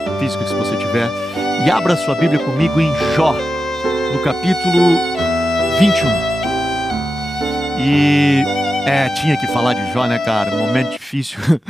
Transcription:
X:1
M:3/4
L:1/16
Q:1/4=68
K:G
V:1 name="Violin"
d6 f2 e3 c | d4 c4 f4 | e6 g2 f4 | f4 g4 e4 |]
V:2 name="Grand piano"
G,,2 [B,DG]4 [B,DG]4 [B,DG]2 | D,,2 [CFA]4 [CFA]4 [CFA]2 | E,,2 [B,EG]2 A,,,2 [CEG]2 D,,2 [CDA]2 | G,,2 [B,DB]4 [B,DB]4 [B,DB]2 |]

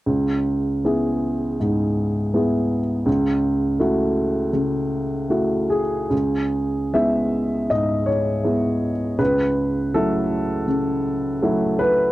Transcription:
X:1
M:4/4
L:1/8
Q:1/4=80
K:C#m
V:1 name="Upright piano"
z8 | z6 z G- | G2 e2 d c3 | B2 A4- A B |]
V:2 name="Upright piano"
C,,2 [B,EG]2 G,,2 [B,EG]2 | C,,2 [A,EF]2 C,2 [A,EF]2 | C,,2 [G,B,E]2 G,,2 [G,B,E]2 | C,,2 [F,A,E]2 C,2 [F,A,E]2 |]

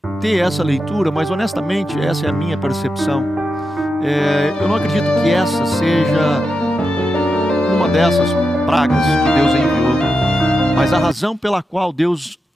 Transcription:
X:1
M:6/8
L:1/16
Q:3/8=55
K:Gm
V:1 name="Violin"
z12 | z8 z2 e2 | d4 B2 c4 B2 | A2 B2 c2 d4 z2 |
g2 f2 e2 f4 e2 |]
V:2 name="Grand piano"
G,,2 D,2 D2 G2 D2 D,2 | G,,2 G,2 E2 G2 E2 G,2 | G,, D, D B, D B, G,, D, D B, D B, | ^F,, ^F, D A, D A, =F,, =F, D =B, D B, |
E,, E, E C E C C,, G,, E C E C |]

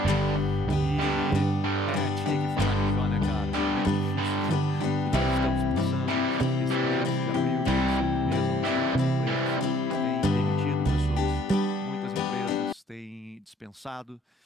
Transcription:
X:1
M:4/4
L:1/8
Q:1/4=94
K:G
V:1 name="Steel-string acoustic guitar"
[G,,D,G,B,DG]2 [G,B,DG] [G,B,DG] [G,B,DG]2 [G,B,DG] [G,B,DG] | [G,,D,G,B,DG]2 [G,B,DG] [G,B,DG] [G,B,DG]2 [G,B,DG] [G,B,DG] | [C,G,CEG]2 [G,CEG] [CEG] [G,CEG]2 [G,CEG] [CEG] | [C,G,CEG]2 [G,CEG] [CEG] [G,CEG]2 [G,CEG] [CEG] |
[G,,D,G,B,DG]2 [G,B,DG] [G,B,DG] [G,B,DG]2 [G,B,DG] [G,B,DG] |]
V:2 name="Overdriven electric guitar" clef=bass
[G,,D,G,] [G,,D,] [G,,D,] [G,,D,G,] [G,,D,] [G,,D,G,] [G,,D,] [G,,D,] | [G,,D,G,] [G,,D,] [G,,D,] [G,,D,G,] [G,,D,] [G,,D,G,] [G,,D,] [G,,D,] | [C,E,G,] [C,E,] [C,E,] [C,E,G,] [C,E,] [C,E,G,] [C,E,] [C,E,] | [C,E,G,] [C,E,] [C,E,] [C,E,G,] [C,E,] [C,E,G,] [C,E,] [C,E,] |
z8 |]
V:3 name="Fingered electric bass" clef=bass
G,,,2 D,,2 G,,4 | G,,,2 D,,2 G,,4 | C,,2 G,,2 C,4 | C,,2 G,,2 C,4 |
G,,2 D,,2 G,4 |]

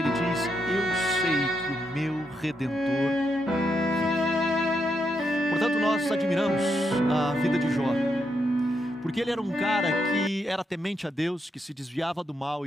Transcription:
X:1
M:4/4
L:1/8
Q:1/4=70
K:Edor
V:1 name="Cello"
E F4 z C2 | E4 D2 C2 | B, D C B,2 z D2 |]
V:2 name="Grand piano"
[F,E^A]2 [F,Ec]4 z2 | [G,EB]4 z3 [G,EG] | [D,F,B]4 z3 [F,DB] |]
V:3 name="Grand piano" clef=bass
[^A,,,^A,,]8 | [E,,E,]8 | [B,,,B,,]8 |]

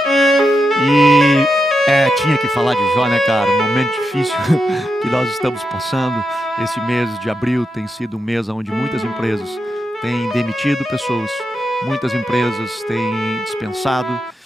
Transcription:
X:1
M:4/4
L:1/16
Q:1/4=85
K:E
V:1 name="Viola"
[Cc]2 G2 A B2 c d2 c2 B A2 G | B2 c2 B A2 G F E F2 G A2 F | E12 z4 | [K:A] [A,A]2 E G F G2 A B ^d c2 d B c A |
B2 d c B A2 G B A2 G F2 E2 |]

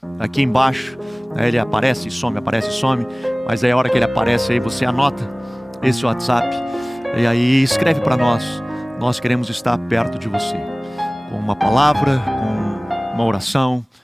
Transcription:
X:1
M:3/4
L:1/16
Q:1/4=94
K:Fm
V:1 name="Grand piano"
z12 | z4 e4 c4 | c2 B c6- c z2 | z4 f4 d4 |
d2 c e6- e z2 | z2 e2 f4 a4 | g2 a2 g4 f3 z |]
V:2 name="Grand piano" clef=bass
F,,2 A,2 C,2 A,2 E,2 A,2 | F,,2 C,2 A,2 C6 | C,,2 G,,2 C,2 F,6 | B,,2 F,2 D2 F6 |
A,,2 E,2 C2 E6 | F,,2 C,2 A,2 C6 | C,,2 G,,2 C,2 F,6 |]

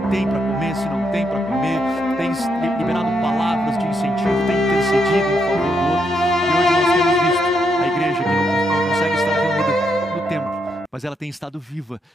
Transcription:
X:1
M:6/8
L:1/16
Q:3/8=45
K:Cmix
V:1 name="Grand piano"
C,, e g e d e g e c e g e | =B,,, f g f e f C,, e g e d e | F,, f a f e f a f c f a f | G,, e c' e d e c' e c e c' e |]
V:2 name="Cello"
G,6 C4 B,2 | A,4 G,2 G6 | F12 | B6 c2 z4 |]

